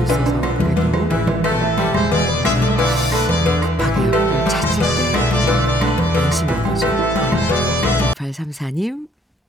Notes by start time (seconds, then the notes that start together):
Already playing: B1
0.09 D3 E3 D4 D5, cowbell, high conga, high timbale, low agogo
0.26 high conga, high timbale, low agogo
0.43 D3 F3 F4 A4, cowbell, high conga, low timbale, low agogo, claves
0.59 E2 E3 E4 E5, cowbell, high conga
0.76 D3, cowbell, high conga, low agogo
0.93 G#3 G#4 B4, low timbale, low agogo, claves
1.10 A1 E3, cowbell, low conga, low timbale
1.27 E3 E4 E5, low conga, low timbale, low agogo
1.44 A3 C4 A4, cowbell, low agogo, claves
1.61 E3 E4 E5, high conga
1.78 G3, cowbell, high conga, low timbale, low agogo
1.94 E1 G#3 E4 G#4 C5 G#5, high conga, low conga, low agogo, claves
2.11 B2 G#4 D5, cowbell, high conga, low conga
2.28 B3 B4 B5, high conga
2.44 B1 D3 G#4 E5, cowbell, high conga, low timbale, low agogo, claves
2.61 A3 F4 A4 D5 A5, cowbell, high conga
2.69 E5
2.75 D3 E3 D4 F4 D5 F5, cowbell, low agogo
2.95 F4 D5, high conga, low agogo
3.12 D3 A3 D4 A4 B4 A5, cowbell, high conga, low timbale, low agogo, claves
3.28 E2 B3 G#4 B4 D5 B5, cowbell
3.46 D3, cowbell, high conga, low agogo
3.62 E4 E5 E6, high conga, low agogo, claves
3.78 A1 E3, cowbell, high conga, low timbale
3.96 G3 G4 G5, high conga, low agogo
4.13 A3 C4 A4, cowbell, high conga, low agogo, claves
4.30 E3 E4 E5
4.46 G3, cowbell, high conga, low timbale, low agogo
4.63 E1 G#3 E4 G#4 C5 G#5, high conga, low conga, low agogo, claves
4.80 B2 G#4 D5, cowbell, high conga, low conga
4.97 B3 B4 B5
5.13 B1 D3 G#4 E5, cowbell, high conga, low timbale, low agogo, claves
5.31 A3 F4 A4 D5 A5, cowbell, high conga
5.47 D3 E3 D4 F5, cowbell, high conga, low agogo
5.64 F4 D5, high conga, low agogo
5.81 D3 A3 D4 A4 B4 A5, cowbell, high conga, low timbale, low agogo, claves
5.97 E2 B3 G#4 B4 D5 B5, cowbell
6.15 D3, cowbell, high conga, low agogo
6.31 E4 E5 E6, high conga, low agogo, claves
6.48 A1 E3, cowbell, high conga, low timbale
6.65 G3 G4 G5, high conga, low agogo
6.82 A3 C4 A4, cowbell, low agogo, claves
6.99 E3 E4 E5
7.15 G3, cowbell, high conga, low timbale, low agogo
7.32 E1 G#3 E4 G#4 C5 G#5, high conga, low conga, low agogo, claves
7.49 B2 G#4 D5, cowbell, high conga, low conga
7.66 B3 B4 B5, high conga
7.82 B1 D3 G#4 E5, cowbell, high conga, low timbale, low agogo, claves
8.00 A3 F4 A4 D5 A5, cowbell, high conga